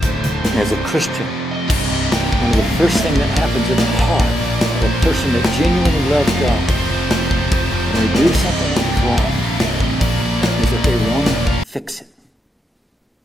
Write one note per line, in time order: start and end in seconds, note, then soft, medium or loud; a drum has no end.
0.00 0.42 D1 medium
0.00 0.44 D2 loud
0.00 0.44 A2 loud
0.00 0.45 D3 loud
0.00 1.24 C5 medium
0.00 kick loud
0.00 closed hi-hat medium
0.24 closed hi-hat medium
0.44 0.83 C1 medium
0.44 0.86 C2 medium
0.44 0.86 G2 medium
0.44 0.86 C3 medium
0.44 snare loud
0.44 closed hi-hat medium
0.65 closed hi-hat medium
0.86 1.06 F2 medium
0.86 1.07 C3 medium
0.86 1.07 F3 loud
1.07 1.27 C2 medium
1.07 1.28 G2 medium
1.07 1.27 C3 loud
1.28 1.69 F2 medium
1.28 1.69 C3 loud
1.28 1.70 F3 loud
1.51 2.14 D#5 medium
1.70 1.89 C1 loud
1.70 1.89 C2 loud
1.70 1.90 G2 loud
1.70 1.91 C3 loud
1.70 kick loud
1.70 crash loud
1.90 2.10 C1 loud
1.90 2.10 C2 medium
1.90 2.11 G2 medium
1.90 2.11 C3 medium
2.11 2.31 C1 medium
2.11 2.31 C2 medium
2.11 2.32 G2 medium
2.11 2.32 C3 medium
2.11 2.54 G5 loud
2.11 snare loud
2.11 open hi-hat medium
2.32 2.52 C1 loud
2.32 2.51 C2 medium
2.32 2.52 G2 medium
2.32 2.53 C3 loud
2.32 kick medium
2.53 2.73 C1 medium
2.53 2.72 C2 medium
2.53 2.73 G2 loud
2.53 2.73 C3 loud
2.53 3.03 F5 medium
2.53 kick loud
2.53 open hi-hat medium
2.73 2.93 A#1 loud
2.73 2.94 C2 medium
2.73 2.94 G2 loud
2.73 2.95 C3 loud
2.95 3.15 C1 loud
2.95 3.14 C2 loud
2.95 3.15 G2 loud
2.95 3.16 C3 loud
2.95 snare loud
2.95 open hi-hat medium
3.03 3.17 D#5 medium
3.15 3.38 C1 medium
3.15 3.35 C2 medium
3.15 3.35 G2 medium
3.15 3.36 C3 medium
3.15 3.36 D#5 medium
3.15 kick medium
3.36 3.56 A#1 loud
3.36 3.56 A#2 loud
3.36 3.58 F3 loud
3.36 3.58 A#3 loud
3.36 3.78 D5 medium
3.36 kick loud
3.36 open hi-hat medium
3.57 3.77 A#1 loud
3.57 3.76 A#2 medium
3.57 3.78 F3 medium
3.57 3.77 A#3 medium
3.78 3.98 A#1 medium
3.78 3.97 A#2 medium
3.78 3.99 F3 medium
3.78 3.98 A#3 loud
3.78 4.81 D5 medium
3.78 snare loud
3.78 open hi-hat medium
3.98 4.18 A#1 loud
3.98 4.18 A#2 medium
3.98 4.20 F3 loud
3.98 4.19 A#3 medium
3.98 kick medium
4.19 4.39 A#1 medium
4.19 4.38 A#2 loud
4.19 4.40 F3 loud
4.19 4.39 A#3 loud
4.19 kick loud
4.19 open hi-hat medium
4.39 4.60 A#1 medium
4.39 4.60 A#2 medium
4.39 4.61 F3 medium
4.39 4.61 A#3 loud
4.61 5.00 A#1 loud
4.61 4.80 A#2 loud
4.61 4.81 F3 loud
4.61 4.81 A#3 loud
4.61 snare loud
4.61 open hi-hat medium
4.81 5.01 A#2 medium
4.81 5.02 F3 medium
4.81 5.02 A#3 medium
4.81 5.46 C5 medium
4.81 kick medium
5.02 5.22 F1 loud
5.02 5.22 F2 loud
5.02 5.21 C3 loud
5.02 5.23 F3 loud
5.02 kick loud
5.02 open hi-hat medium
5.22 5.43 F1 medium
5.22 5.42 F2 medium
5.22 5.42 C3 medium
5.22 5.44 F3 medium
5.43 5.64 F1 medium
5.43 5.64 F2 medium
5.43 5.63 C3 medium
5.43 5.65 F3 loud
5.43 5.86 G5 medium
5.43 snare loud
5.43 open hi-hat medium
5.64 5.84 F1 medium
5.64 5.84 F2 medium
5.64 5.84 C3 medium
5.64 5.85 F3 loud
5.64 kick medium
5.85 6.05 F1 medium
5.85 6.05 F2 loud
5.85 6.05 C3 loud
5.85 6.06 F3 loud
5.85 6.51 F5 loud
5.85 kick loud
5.85 open hi-hat medium
6.06 6.26 D#1 medium
6.06 6.26 F2 loud
6.06 6.26 C3 medium
6.06 6.27 F3 loud
6.27 6.47 F1 loud
6.27 6.46 F2 loud
6.27 6.46 C3 loud
6.27 6.47 F3 loud
6.27 snare loud
6.27 open hi-hat medium
6.47 6.68 F1 medium
6.47 6.67 F2 medium
6.47 6.68 C3 loud
6.47 6.69 F3 medium
6.47 6.69 D#5 medium
6.47 kick medium
6.69 6.89 F1 loud
6.69 6.88 F2 loud
6.69 6.89 C3 loud
6.69 6.89 F3 loud
6.69 7.08 C5 loud
6.69 kick loud
6.69 open hi-hat medium
6.89 7.09 F1 medium
6.89 7.09 F2 medium
6.89 7.09 C3 medium
6.89 7.10 F3 loud
7.10 7.30 F1 medium
7.10 7.30 F2 medium
7.10 7.31 C3 medium
7.10 7.31 F3 loud
7.10 8.14 C5 medium
7.10 snare loud
7.10 open hi-hat medium
7.31 7.51 F1 medium
7.31 7.51 F2 medium
7.31 7.52 C3 medium
7.31 7.52 F3 medium
7.31 kick medium
7.52 7.72 F1 medium
7.52 7.71 F2 loud
7.52 7.72 C3 loud
7.52 7.73 F3 loud
7.52 kick loud
7.52 open hi-hat medium
7.72 7.92 F1 medium
7.72 7.92 F2 medium
7.72 7.93 C3 medium
7.72 7.94 F3 loud
7.93 8.33 F1 loud
7.93 8.13 F2 loud
7.93 8.14 C3 loud
7.93 8.14 F3 loud
7.93 snare medium
8.14 8.34 F2 medium
8.14 8.34 C3 medium
8.14 8.34 F3 medium
8.14 8.61 D#5 loud
8.14 snare loud
8.26 snare medium
8.35 8.55 C1 loud
8.35 8.55 C2 loud
8.35 8.56 G2 loud
8.35 8.56 C3 loud
8.35 kick loud
8.35 crash loud
8.55 8.75 C1 loud
8.55 8.75 C2 medium
8.55 8.76 G2 medium
8.55 8.76 C3 medium
8.61 8.79 D5 loud
8.76 8.96 C1 medium
8.76 8.96 C2 medium
8.76 8.97 G2 medium
8.76 8.97 C3 loud
8.76 9.19 G5 loud
8.76 snare loud
8.76 open hi-hat medium
8.97 9.17 C1 medium
8.97 9.16 C2 medium
8.97 9.17 G2 medium
8.97 9.17 C3 medium
8.97 kick medium
9.17 9.38 C1 loud
9.17 9.38 C2 medium
9.17 9.38 G2 medium
9.17 9.39 C3 loud
9.17 9.68 F5 loud
9.17 kick loud
9.17 open hi-hat medium
9.39 9.58 A#1 medium
9.39 9.59 C2 medium
9.39 9.59 G2 medium
9.39 9.60 C3 medium
9.59 9.79 C1 loud
9.59 9.79 C2 loud
9.59 9.80 G2 loud
9.59 9.80 C3 loud
9.59 snare loud
9.59 open hi-hat medium
9.68 9.80 D#5 loud
9.80 10.00 A1 medium
9.80 10.00 C2 medium
9.80 10.01 G2 medium
9.80 10.01 C3 medium
9.80 10.00 D#5 medium
9.80 kick medium
10.00 10.21 A#1 loud
10.00 10.21 A#2 loud
10.00 10.22 F3 loud
10.00 10.22 A#3 loud
10.00 10.40 D5 loud
10.00 kick loud
10.00 open hi-hat medium
10.21 10.41 A#1 medium
10.21 10.42 A#2 medium
10.21 10.43 F3 medium
10.21 10.43 A#3 loud
10.42 10.62 A#1 medium
10.42 10.63 A#2 medium
10.42 10.64 F3 medium
10.42 10.64 A#3 loud
10.42 11.50 D5 medium
10.42 snare loud
10.42 open hi-hat medium
10.63 10.83 A#1 loud
10.63 10.83 A#2 medium
10.63 10.83 F3 medium
10.63 10.84 A#3 loud
10.63 kick medium
10.84 11.04 A#1 medium
10.84 11.04 A#2 loud
10.84 11.04 F3 loud
10.84 11.05 A#3 loud
10.84 kick loud
10.84 open hi-hat medium
11.05 11.25 A#1 medium
11.05 11.24 A#2 loud
11.05 11.25 F3 loud
11.05 11.25 A#3 medium
11.25 11.63 E1 loud
11.25 11.46 A#2 loud
11.25 11.46 F3 loud
11.25 11.47 A#3 loud
11.25 snare loud
11.25 open hi-hat medium
11.47 11.63 A#2 medium
11.47 11.63 F3 medium
11.47 11.63 A#3 medium
11.47 11.63 F5 loud
11.47 kick medium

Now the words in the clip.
as a Christian, one of the first things that happens in the heart of a person that genuinely loves God when they do something that is wrong is that they want to fix it.